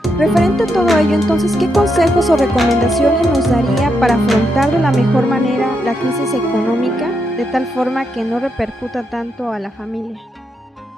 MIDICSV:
0, 0, Header, 1, 7, 480
1, 0, Start_track
1, 0, Key_signature, -4, "minor"
1, 0, Tempo, 425532
1, 50, Time_signature, 4, 2, 24, 8
1, 11519, End_track
2, 0, Start_track
2, 0, Title_t, "String section"
2, 0, Program_c, 0, 48
2, 50, Note_on_c, 0, 65, 81
2, 50, Note_on_c, 0, 68, 74
2, 50, Note_on_c, 0, 79, 73
2, 50, Note_on_c, 0, 84, 92
2, 1951, Note_off_c, 0, 68, 0
2, 1951, Note_off_c, 0, 79, 0
2, 1951, Note_off_c, 0, 84, 0
2, 1971, Note_on_c, 0, 73, 75
2, 1971, Note_on_c, 0, 80, 74
2, 1971, Note_on_c, 0, 84, 90
2, 3871, Note_off_c, 0, 73, 0
2, 3871, Note_off_c, 0, 80, 0
2, 3871, Note_off_c, 0, 84, 0
2, 3890, Note_on_c, 0, 70, 72
2, 3890, Note_on_c, 0, 79, 76
2, 3890, Note_on_c, 0, 84, 87
2, 5791, Note_off_c, 0, 79, 0
2, 5791, Note_off_c, 0, 84, 0
2, 5811, Note_on_c, 0, 80, 75
2, 5811, Note_on_c, 0, 85, 90
2, 7685, Note_off_c, 0, 65, 0
2, 7691, Note_off_c, 0, 70, 0
2, 7711, Note_off_c, 0, 80, 0
2, 7711, Note_off_c, 0, 85, 0
2, 7729, Note_on_c, 0, 65, 74
2, 7730, Note_on_c, 0, 53, 80
2, 7730, Note_on_c, 0, 79, 89
2, 7730, Note_on_c, 0, 80, 71
2, 11078, Note_off_c, 0, 53, 0
2, 11078, Note_off_c, 0, 65, 0
2, 11078, Note_off_c, 0, 79, 0
2, 11078, Note_off_c, 0, 80, 0
2, 11519, End_track
3, 0, Start_track
3, 0, Title_t, "Soft synth lead"
3, 0, Program_c, 1, 80
3, 1969, Note_on_c, 1, 77, 113
3, 2646, Note_off_c, 1, 77, 0
3, 2688, Note_on_c, 1, 79, 83
3, 2917, Note_off_c, 1, 79, 0
3, 2928, Note_on_c, 1, 77, 99
3, 3157, Note_off_c, 1, 77, 0
3, 3176, Note_on_c, 1, 76, 81
3, 3850, Note_off_c, 1, 76, 0
3, 11519, End_track
4, 0, Start_track
4, 0, Title_t, "Grand piano"
4, 0, Program_c, 2, 0
4, 50, Note_on_c, 2, 53, 86
4, 247, Note_off_c, 2, 53, 0
4, 290, Note_on_c, 2, 56, 88
4, 487, Note_off_c, 2, 56, 0
4, 530, Note_on_c, 2, 60, 74
4, 726, Note_off_c, 2, 60, 0
4, 772, Note_on_c, 2, 58, 85
4, 968, Note_off_c, 2, 58, 0
4, 1011, Note_on_c, 2, 56, 89
4, 1687, Note_off_c, 2, 56, 0
4, 1730, Note_on_c, 2, 60, 88
4, 1926, Note_off_c, 2, 60, 0
4, 1969, Note_on_c, 2, 61, 85
4, 2166, Note_off_c, 2, 61, 0
4, 2210, Note_on_c, 2, 65, 76
4, 2406, Note_off_c, 2, 65, 0
4, 2449, Note_on_c, 2, 68, 92
4, 2646, Note_off_c, 2, 68, 0
4, 2690, Note_on_c, 2, 67, 81
4, 2887, Note_off_c, 2, 67, 0
4, 2930, Note_on_c, 2, 65, 87
4, 3381, Note_off_c, 2, 65, 0
4, 3410, Note_on_c, 2, 64, 89
4, 3607, Note_off_c, 2, 64, 0
4, 3650, Note_on_c, 2, 65, 86
4, 3846, Note_off_c, 2, 65, 0
4, 3891, Note_on_c, 2, 60, 81
4, 4087, Note_off_c, 2, 60, 0
4, 4130, Note_on_c, 2, 55, 91
4, 4327, Note_off_c, 2, 55, 0
4, 4367, Note_on_c, 2, 58, 86
4, 4565, Note_off_c, 2, 58, 0
4, 4610, Note_on_c, 2, 56, 89
4, 4806, Note_off_c, 2, 56, 0
4, 4848, Note_on_c, 2, 55, 92
4, 5526, Note_off_c, 2, 55, 0
4, 5568, Note_on_c, 2, 56, 86
4, 5765, Note_off_c, 2, 56, 0
4, 5811, Note_on_c, 2, 58, 85
4, 6007, Note_off_c, 2, 58, 0
4, 6050, Note_on_c, 2, 61, 78
4, 6247, Note_off_c, 2, 61, 0
4, 6291, Note_on_c, 2, 68, 100
4, 6487, Note_off_c, 2, 68, 0
4, 6532, Note_on_c, 2, 67, 77
4, 6728, Note_off_c, 2, 67, 0
4, 6771, Note_on_c, 2, 65, 89
4, 7222, Note_off_c, 2, 65, 0
4, 7251, Note_on_c, 2, 64, 89
4, 7447, Note_off_c, 2, 64, 0
4, 7494, Note_on_c, 2, 65, 80
4, 7689, Note_off_c, 2, 65, 0
4, 7732, Note_on_c, 2, 65, 86
4, 9126, Note_off_c, 2, 65, 0
4, 11519, End_track
5, 0, Start_track
5, 0, Title_t, "Felt piano"
5, 0, Program_c, 3, 0
5, 50, Note_on_c, 3, 53, 92
5, 287, Control_c, 3, 64, 127
5, 289, Note_on_c, 3, 56, 87
5, 530, Note_on_c, 3, 65, 100
5, 752, Note_off_c, 3, 65, 0
5, 769, Note_on_c, 3, 65, 88
5, 993, Note_off_c, 3, 53, 0
5, 1010, Note_on_c, 3, 53, 93
5, 1233, Note_off_c, 3, 56, 0
5, 1250, Note_on_c, 3, 56, 85
5, 1471, Note_off_c, 3, 56, 0
5, 1488, Note_on_c, 3, 56, 85
5, 1713, Note_off_c, 3, 65, 0
5, 1729, Note_on_c, 3, 65, 89
5, 1969, Note_off_c, 3, 56, 0
5, 1970, Note_off_c, 3, 53, 0
5, 1970, Note_off_c, 3, 65, 0
5, 1970, Note_on_c, 3, 49, 108
5, 1982, Control_c, 3, 64, 0
5, 2189, Control_c, 3, 64, 127
5, 2211, Note_on_c, 3, 56, 88
5, 2452, Note_on_c, 3, 61, 94
5, 2673, Note_off_c, 3, 61, 0
5, 2690, Note_on_c, 3, 61, 89
5, 2913, Note_off_c, 3, 49, 0
5, 2930, Note_on_c, 3, 49, 92
5, 3155, Note_off_c, 3, 56, 0
5, 3172, Note_on_c, 3, 56, 88
5, 3394, Note_off_c, 3, 56, 0
5, 3411, Note_on_c, 3, 56, 95
5, 3631, Note_off_c, 3, 61, 0
5, 3648, Note_on_c, 3, 61, 88
5, 3889, Note_off_c, 3, 61, 0
5, 3890, Note_off_c, 3, 49, 0
5, 3890, Note_off_c, 3, 56, 0
5, 3890, Note_on_c, 3, 48, 102
5, 3902, Control_c, 3, 64, 0
5, 4112, Control_c, 3, 64, 127
5, 4132, Note_on_c, 3, 55, 86
5, 4370, Note_on_c, 3, 60, 97
5, 4592, Note_off_c, 3, 60, 0
5, 4609, Note_on_c, 3, 60, 94
5, 4833, Note_off_c, 3, 48, 0
5, 4850, Note_on_c, 3, 48, 96
5, 5073, Note_off_c, 3, 55, 0
5, 5090, Note_on_c, 3, 55, 82
5, 5312, Note_off_c, 3, 55, 0
5, 5329, Note_on_c, 3, 55, 92
5, 5554, Note_off_c, 3, 60, 0
5, 5571, Note_on_c, 3, 60, 84
5, 5810, Note_off_c, 3, 48, 0
5, 5810, Note_off_c, 3, 55, 0
5, 5810, Note_off_c, 3, 60, 0
5, 5810, Note_on_c, 3, 49, 102
5, 5825, Control_c, 3, 64, 0
5, 6009, Control_c, 3, 64, 127
5, 6051, Note_on_c, 3, 56, 78
5, 6291, Note_on_c, 3, 61, 92
5, 6515, Note_off_c, 3, 61, 0
5, 6532, Note_on_c, 3, 61, 84
5, 6754, Note_off_c, 3, 49, 0
5, 6771, Note_on_c, 3, 49, 87
5, 6994, Note_off_c, 3, 56, 0
5, 7011, Note_on_c, 3, 56, 74
5, 7234, Note_off_c, 3, 56, 0
5, 7251, Note_on_c, 3, 56, 93
5, 7473, Note_off_c, 3, 61, 0
5, 7490, Note_on_c, 3, 61, 90
5, 7663, Note_on_c, 3, 53, 87
5, 7708, Note_on_c, 3, 55, 79
5, 7730, Note_off_c, 3, 56, 0
5, 7730, Note_off_c, 3, 61, 0
5, 7731, Note_off_c, 3, 49, 0
5, 7746, Control_c, 3, 64, 0
5, 7753, Note_on_c, 3, 56, 79
5, 7798, Note_on_c, 3, 60, 100
5, 7934, Control_c, 3, 64, 127
5, 11011, Note_off_c, 3, 53, 0
5, 11056, Note_off_c, 3, 55, 0
5, 11102, Note_off_c, 3, 56, 0
5, 11147, Note_off_c, 3, 60, 0
5, 11519, End_track
6, 0, Start_track
6, 0, Title_t, "808-style bass"
6, 0, Program_c, 4, 38
6, 50, Note_on_c, 4, 29, 116
6, 402, Note_off_c, 4, 29, 0
6, 417, Note_on_c, 4, 32, 109
6, 897, Note_on_c, 4, 41, 101
6, 914, Note_off_c, 4, 32, 0
6, 1460, Note_off_c, 4, 41, 0
6, 1491, Note_on_c, 4, 29, 106
6, 1857, Note_on_c, 4, 41, 99
6, 1874, Note_off_c, 4, 29, 0
6, 1964, Note_off_c, 4, 41, 0
6, 1970, Note_on_c, 4, 37, 106
6, 2210, Note_on_c, 4, 41, 102
6, 2227, Note_off_c, 4, 37, 0
6, 2331, Note_off_c, 4, 41, 0
6, 2337, Note_on_c, 4, 37, 100
6, 2798, Note_off_c, 4, 37, 0
6, 2818, Note_on_c, 4, 37, 108
6, 3156, Note_off_c, 4, 37, 0
6, 3170, Note_on_c, 4, 37, 109
6, 3537, Note_on_c, 4, 40, 101
6, 3554, Note_off_c, 4, 37, 0
6, 3644, Note_off_c, 4, 40, 0
6, 3651, Note_on_c, 4, 37, 100
6, 3881, Note_off_c, 4, 37, 0
6, 3890, Note_on_c, 4, 36, 108
6, 4130, Note_on_c, 4, 52, 101
6, 4147, Note_off_c, 4, 36, 0
6, 4251, Note_off_c, 4, 52, 0
6, 4256, Note_on_c, 4, 36, 112
6, 4737, Note_on_c, 4, 40, 103
6, 4754, Note_off_c, 4, 36, 0
6, 5300, Note_off_c, 4, 40, 0
6, 5330, Note_on_c, 4, 48, 105
6, 5791, Note_off_c, 4, 48, 0
6, 11519, End_track
7, 0, Start_track
7, 0, Title_t, "Drums"
7, 49, Note_on_c, 9, 42, 88
7, 50, Note_on_c, 9, 36, 110
7, 162, Note_off_c, 9, 42, 0
7, 163, Note_off_c, 9, 36, 0
7, 416, Note_on_c, 9, 37, 69
7, 416, Note_on_c, 9, 42, 81
7, 417, Note_on_c, 9, 36, 106
7, 529, Note_off_c, 9, 36, 0
7, 529, Note_off_c, 9, 37, 0
7, 529, Note_off_c, 9, 42, 0
7, 771, Note_on_c, 9, 42, 83
7, 884, Note_off_c, 9, 42, 0
7, 1009, Note_on_c, 9, 39, 120
7, 1011, Note_on_c, 9, 42, 76
7, 1122, Note_off_c, 9, 39, 0
7, 1124, Note_off_c, 9, 42, 0
7, 1377, Note_on_c, 9, 42, 89
7, 1489, Note_off_c, 9, 42, 0
7, 1730, Note_on_c, 9, 42, 75
7, 1843, Note_off_c, 9, 42, 0
7, 1971, Note_on_c, 9, 36, 112
7, 1971, Note_on_c, 9, 42, 89
7, 2083, Note_off_c, 9, 36, 0
7, 2083, Note_off_c, 9, 42, 0
7, 2211, Note_on_c, 9, 37, 93
7, 2323, Note_off_c, 9, 37, 0
7, 2337, Note_on_c, 9, 36, 105
7, 2337, Note_on_c, 9, 42, 82
7, 2449, Note_off_c, 9, 42, 0
7, 2450, Note_off_c, 9, 36, 0
7, 2691, Note_on_c, 9, 42, 86
7, 2804, Note_off_c, 9, 42, 0
7, 2818, Note_on_c, 9, 36, 91
7, 2928, Note_on_c, 9, 39, 121
7, 2929, Note_on_c, 9, 42, 46
7, 2930, Note_off_c, 9, 36, 0
7, 3041, Note_off_c, 9, 39, 0
7, 3041, Note_off_c, 9, 42, 0
7, 3057, Note_on_c, 9, 42, 82
7, 3169, Note_off_c, 9, 42, 0
7, 3170, Note_on_c, 9, 36, 87
7, 3282, Note_off_c, 9, 36, 0
7, 3296, Note_on_c, 9, 42, 89
7, 3409, Note_off_c, 9, 42, 0
7, 3650, Note_on_c, 9, 42, 75
7, 3651, Note_on_c, 9, 36, 107
7, 3763, Note_off_c, 9, 36, 0
7, 3763, Note_off_c, 9, 42, 0
7, 3777, Note_on_c, 9, 42, 76
7, 3889, Note_off_c, 9, 42, 0
7, 3889, Note_on_c, 9, 42, 89
7, 3890, Note_on_c, 9, 36, 105
7, 4001, Note_off_c, 9, 42, 0
7, 4002, Note_off_c, 9, 36, 0
7, 4256, Note_on_c, 9, 37, 71
7, 4256, Note_on_c, 9, 42, 83
7, 4257, Note_on_c, 9, 36, 103
7, 4369, Note_off_c, 9, 36, 0
7, 4369, Note_off_c, 9, 37, 0
7, 4369, Note_off_c, 9, 42, 0
7, 4611, Note_on_c, 9, 42, 82
7, 4723, Note_off_c, 9, 42, 0
7, 4849, Note_on_c, 9, 39, 118
7, 4851, Note_on_c, 9, 42, 74
7, 4962, Note_off_c, 9, 39, 0
7, 4964, Note_off_c, 9, 42, 0
7, 5217, Note_on_c, 9, 42, 92
7, 5329, Note_off_c, 9, 42, 0
7, 5570, Note_on_c, 9, 42, 75
7, 5683, Note_off_c, 9, 42, 0
7, 11519, End_track
0, 0, End_of_file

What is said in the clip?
Referente a todo ello, entonces, ¿qué consejos o recomendaciones nos daría para afrontar de la mejor manera la crisis económica de tal forma que no repercuta tanto a la familia?